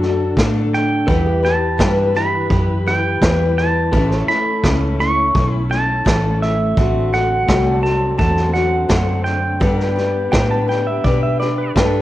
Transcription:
Already playing: F#2 D3 F#3 D4 A4 D5 A5
0.02 D4 F#4 A4, snare
0.37 A2 D3 A3 D4 A4, kick, snare, hi-hat pedal
0.73 G5, snare
1.07 E2 E3 G3 E4 G4 A4 B4 F#5, kick, snare
1.32 G4 E5
1.43 E4 G4 B4 A5, snare
1.78 G2 E3 G3 E4 G4 B4, kick, snare, hi-hat pedal
2.15 E4 G4 B4 B5, snare
2.50 F#2 E4 G4 B4, kick, snare
2.86 E4 G4 B4 G5, snare
3.21 E2 E3 G3 E4 G4 B4, kick, snare, hi-hat pedal
3.58 A5, snare
3.92 A1 A2 E3 A3 C#4 E4 G4 A4 B4 E5, kick, snare
4.11 snare
4.17 A4 C#5
4.28 A3 C#4 E4 A4 B5, snare
4.63 C#2 A2 E3 A3 C#4 E4 A4, kick, snare, hi-hat pedal
5.00 A3 C#4 E4 A4 C#6, snare
5.35 B1 A3 C#4 E4 A4, kick, snare
5.54 B5
5.70 A3 C#4 E4 A4 A5, snare
6.05 A1 A2 E3 A3 C#4 E4 A4, kick, snare, hi-hat pedal
6.42 E5, snare
6.76 A1 D3 F#3 A3 C4 F#4 A4, kick, snare
7.13 C4 F#4 A4 F#5, snare
7.47 C2 D3 A3 C4 F#4 A4 C#5 G5, kick, snare, hi-hat pedal
7.70 D5
7.76 A5
7.82 C4 F#4 A4 A5, snare
8.18 E2 A3 C4 F#4 A4 A5, kick, snare
8.37 snare
8.53 C4 F#4 A4 F#5, snare
8.89 F#2 D3 A3 C4 A4, kick, snare, hi-hat pedal
9.24 G5, snare
9.60 G2 G3 B3 D4 G4 A4 B4 D5 F#5, kick, snare
9.80 G5, snare
9.86 B4
9.96 D4 G4 B4, snare
10.31 A2 G3 D4 G4 B4 G5, kick, snare, hi-hat pedal
10.51 A5
10.68 D4 G4 B4 G5, snare
10.87 E5
11.04 B2 G3 D4 G4 B4 D5, kick, snare
11.23 E5
11.39 D4 G4 B4 D5, snare
11.58 B4
11.76 G2 G3 D4 G4 A4 B4, kick, snare, hi-hat pedal

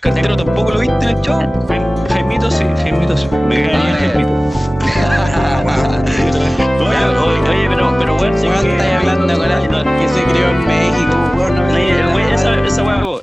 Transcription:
0.05 C2 C3 E3 G3 B3 C4 E4 G4 B4 C5 G5
0.46 B1 E4 B4 C5 E5
0.73 A1
0.87 G1 E4 B4 C5 G5
1.28 C2 E4 B4 C5 G5
1.54 B1
1.68 A1 A2 F3 A3 C#4 F4 A4 C#5 G5
2.09 C2 F4 A4 C#5 A5
2.36 C#2 A5
2.50 D#2 F4 A4 C#5 D#5 G5
2.78 F5
2.91 C#2 F4 A4 C#5 D#5
3.31 D2 D3 F#3 D4 A4 C5 F#5
3.73 E2 D4 A4 C5 D5
3.99 F#2
4.14 D2 D4 A4 C5 F#5
4.55 F#1 F#5 A5
4.82 A5 C6
4.95 G1 G2 F3 G3 C4 D4 G4 C5 F5
5.36 F1 D4 G4 C5 F5
5.62 A1
5.77 G1 G2 F3 A3 C4 G4 A4 F5
6.17 F1 C4 G4 A4 F5
6.58 C2 C3 C4 E4 G4 B4 C5 E5
6.84 B3 E4 G4 B4
6.99 B1 C4 G4 B4 G5
7.25 A1 A3
7.39 G1 C4 E4 G4 A4 B4 D5
7.66 B3 E4 G4 B4
7.80 C2 B3 C4 G4 B4 E5
8.06 G#1 C4 C5
8.20 A1 A2 G3 C4 C#4 G4 A4 F5
8.61 C#2 F3 C#4 F4 G4 A4 F5
8.88 D#2 A3 A4
9.02 F2 G3 C4 C#4 G4 A4 G5
9.44 C#2 C#4 G4 A4 F5
9.70 C#2
9.84 D2 D3 C4 F#4 A4 C5 D5
10.10 B3 F#4 B4
10.25 C2 C4 F#4 A4 E5
10.53 A3
10.65 A1 C4 D4 F#4 A4 D5
10.91 B3 F#4 B4
11.07 F#1 C4 F#4 A4 C5
11.32 F#1 C4 C5
11.47 G1 G2 G3 C4 D4 F4 G4 D5
11.88 F1 F3 C4 F4 G4 D5
12.13 A1 A3 A4
12.28 G1 G2 G3 C4 D4 G4 A4 F5
12.69 F1 C4 G4 A4 F5
12.96 F#1

